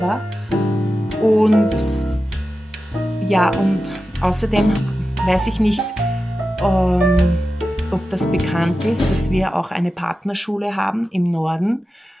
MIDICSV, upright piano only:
0, 0, Header, 1, 2, 480
1, 0, Start_track
1, 0, Tempo, 606673
1, 1356, Time_signature, 4, 2, 24, 8
1, 8274, End_track
2, 0, Start_track
2, 0, Title_t, "Upright piano"
2, 0, Program_c, 0, 0
2, 0, Note_on_c, 0, 65, 85
2, 0, Note_on_c, 0, 70, 84
2, 0, Note_on_c, 0, 74, 80
2, 0, Note_on_c, 0, 77, 107
2, 217, Note_off_c, 0, 74, 0
2, 219, Note_off_c, 0, 77, 0
2, 220, Note_off_c, 0, 65, 0
2, 220, Note_off_c, 0, 70, 0
2, 402, Note_on_c, 0, 50, 77
2, 407, Note_on_c, 0, 53, 70
2, 407, Note_on_c, 0, 57, 74
2, 411, Note_on_c, 0, 55, 90
2, 889, Note_on_c, 0, 75, 81
2, 893, Note_on_c, 0, 63, 67
2, 1142, Note_off_c, 0, 50, 0
2, 1144, Note_off_c, 0, 53, 0
2, 1144, Note_off_c, 0, 57, 0
2, 1147, Note_off_c, 0, 55, 0
2, 1201, Note_off_c, 0, 75, 0
2, 1202, Note_on_c, 0, 76, 96
2, 1203, Note_off_c, 0, 63, 0
2, 1204, Note_on_c, 0, 70, 77
2, 1206, Note_on_c, 0, 64, 75
2, 1208, Note_on_c, 0, 72, 76
2, 1356, Note_on_c, 0, 50, 56
2, 1358, Note_on_c, 0, 52, 60
2, 1358, Note_on_c, 0, 55, 58
2, 1361, Note_on_c, 0, 58, 70
2, 1652, Note_off_c, 0, 50, 0
2, 1652, Note_off_c, 0, 76, 0
2, 1653, Note_off_c, 0, 52, 0
2, 1653, Note_off_c, 0, 55, 0
2, 1653, Note_off_c, 0, 70, 0
2, 1654, Note_off_c, 0, 58, 0
2, 1654, Note_off_c, 0, 64, 0
2, 1655, Note_off_c, 0, 72, 0
2, 2328, Note_on_c, 0, 75, 93
2, 2329, Note_on_c, 0, 63, 72
2, 2611, Note_off_c, 0, 75, 0
2, 2623, Note_on_c, 0, 75, 66
2, 2642, Note_off_c, 0, 63, 0
2, 2642, Note_off_c, 0, 75, 0
2, 2662, Note_on_c, 0, 76, 88
2, 2663, Note_on_c, 0, 70, 72
2, 2665, Note_on_c, 0, 72, 71
2, 2668, Note_on_c, 0, 64, 75
2, 2789, Note_on_c, 0, 50, 56
2, 2789, Note_on_c, 0, 55, 50
2, 2795, Note_on_c, 0, 52, 54
2, 2796, Note_on_c, 0, 60, 59
2, 3088, Note_off_c, 0, 50, 0
2, 3088, Note_off_c, 0, 55, 0
2, 3091, Note_off_c, 0, 52, 0
2, 3092, Note_off_c, 0, 60, 0
2, 3102, Note_off_c, 0, 70, 0
2, 3102, Note_off_c, 0, 76, 0
2, 3104, Note_off_c, 0, 72, 0
2, 3105, Note_off_c, 0, 64, 0
2, 3604, Note_on_c, 0, 51, 79
2, 3605, Note_on_c, 0, 48, 88
2, 3608, Note_on_c, 0, 57, 93
2, 3609, Note_on_c, 0, 55, 74
2, 3741, Note_off_c, 0, 48, 0
2, 3741, Note_off_c, 0, 51, 0
2, 3743, Note_off_c, 0, 55, 0
2, 3743, Note_off_c, 0, 57, 0
2, 4103, Note_on_c, 0, 82, 106
2, 4242, Note_off_c, 0, 82, 0
2, 4265, Note_on_c, 0, 81, 89
2, 4570, Note_off_c, 0, 81, 0
2, 4578, Note_on_c, 0, 79, 99
2, 4719, Note_off_c, 0, 79, 0
2, 4738, Note_on_c, 0, 77, 89
2, 5046, Note_off_c, 0, 77, 0
2, 5057, Note_on_c, 0, 76, 94
2, 5199, Note_off_c, 0, 76, 0
2, 5208, Note_on_c, 0, 75, 84
2, 5521, Note_off_c, 0, 75, 0
2, 5542, Note_on_c, 0, 74, 112
2, 5681, Note_off_c, 0, 74, 0
2, 5692, Note_on_c, 0, 72, 82
2, 6003, Note_off_c, 0, 72, 0
2, 6019, Note_on_c, 0, 69, 89
2, 6487, Note_on_c, 0, 48, 88
2, 6489, Note_on_c, 0, 55, 78
2, 6491, Note_on_c, 0, 57, 82
2, 6494, Note_on_c, 0, 51, 74
2, 7016, Note_off_c, 0, 69, 0
2, 7087, Note_off_c, 0, 48, 0
2, 7088, Note_off_c, 0, 55, 0
2, 7089, Note_off_c, 0, 57, 0
2, 7090, Note_off_c, 0, 51, 0
2, 7123, Note_on_c, 0, 48, 61
2, 7125, Note_on_c, 0, 51, 62
2, 7131, Note_on_c, 0, 55, 56
2, 7134, Note_on_c, 0, 57, 73
2, 7415, Note_off_c, 0, 48, 0
2, 7416, Note_off_c, 0, 51, 0
2, 7418, Note_off_c, 0, 55, 0
2, 7420, Note_off_c, 0, 57, 0
2, 8274, End_track
0, 0, End_of_file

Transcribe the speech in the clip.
war. Und ja, und außerdem weiß ich nicht, ähm, ob das bekannt ist, dass wir auch eine Partnerschule haben im Norden.